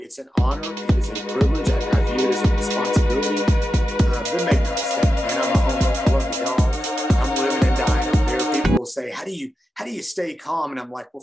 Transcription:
0.37 G#3 D#4 F#4 B4, kick, closed hi-hat
0.51 closed hi-hat
0.63 closed hi-hat
0.77 closed hi-hat
0.89 kick, closed hi-hat
1.04 closed hi-hat
1.15 closed hi-hat
1.29 closed hi-hat
1.41 kick, closed hi-hat
1.55 closed hi-hat
1.67 kick, closed hi-hat
1.81 closed hi-hat
1.93 kick, closed hi-hat
2.07 closed hi-hat
2.18 closed hi-hat
2.32 closed hi-hat
2.44 kick, closed hi-hat
2.58 closed hi-hat
2.70 closed hi-hat
2.85 closed hi-hat
2.96 kick, closed hi-hat
3.10 closed hi-hat
3.23 closed hi-hat
3.37 closed hi-hat
3.48 kick, closed hi-hat
3.62 closed hi-hat
3.74 kick, closed hi-hat
3.88 closed hi-hat
3.99 kick, closed hi-hat
4.13 closed hi-hat
4.25 C#4 D#5 F5, closed hi-hat
4.39 closed hi-hat
4.51 kick, closed hi-hat
4.65 closed hi-hat
4.77 closed hi-hat
4.91 closed hi-hat
5.03 kick, closed hi-hat
5.17 closed hi-hat
5.29 closed hi-hat
5.43 closed hi-hat
5.55 kick, closed hi-hat
5.69 closed hi-hat
5.81 kick, closed hi-hat
5.94 closed hi-hat
6.07 kick, closed hi-hat
6.20 closed hi-hat
6.32 closed hi-hat
6.46 closed hi-hat
6.58 D#4 A#4 C#5 F#5, kick, closed hi-hat
6.73 closed hi-hat
6.84 closed hi-hat
6.97 closed hi-hat
7.10 kick, closed hi-hat
7.24 closed hi-hat
7.36 closed hi-hat
7.50 closed hi-hat
7.62 kick, closed hi-hat
7.76 closed hi-hat
7.87 kick, closed hi-hat
8.02 closed hi-hat
8.13 kick, closed hi-hat
8.28 closed hi-hat
8.39 closed hi-hat
8.54 closed hi-hat
8.64 G#1 F#3 G#3 B3 D#4 F#4 G#4 B4, kick, closed hi-hat, high conga

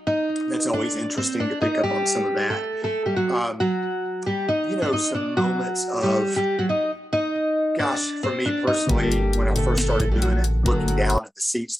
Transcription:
0.07 D#4 D#5
0.73 D4 D5
1.17 C4 C5
1.40 D4 D5
1.61 D#4 D#5
1.83 G3 G4
2.50 A3 A4
2.84 A3 A4
3.06 G3 G4
3.16 F#3 F#4
3.60 F#3 F#4
4.26 G3 G4
4.48 D#4 D#5
4.82 D4 D5
4.93 D#4 D#5
5.15 D4 D5
5.37 F#3 F#4
6.03 G3 G4
6.36 G3 G4
6.59 F#3 F#4
6.69 D#4 D#5
7.13 D#4 D#5
7.79 D4 D5
8.23 C4 C5
8.46 D4 D5
8.67 D#4 D#5
8.87 G1 D3 G3 A#3 G4, kick, closed hi-hat
8.92 A4
9.12 closed hi-hat
9.33 closed hi-hat
9.53 A#2 D3 A3 G4 A4, closed hi-hat
9.58 A4
9.77 snare, closed hi-hat
9.90 A3 A4
10.00 A#1, kick, closed hi-hat
10.11 G3 G4
10.22 F#3 F#4, closed hi-hat
10.44 A1, closed hi-hat
10.55 A#1
10.63 G1 D3 F#3 A#3 F#4 A#4, kick, closed hi-hat
10.69 A4
10.88 closed hi-hat
11.10 closed hi-hat

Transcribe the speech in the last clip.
that's always interesting to pick up on some of that. Um, you know, some moments of gosh, for me personally, when I first started doing it, looking down at the seats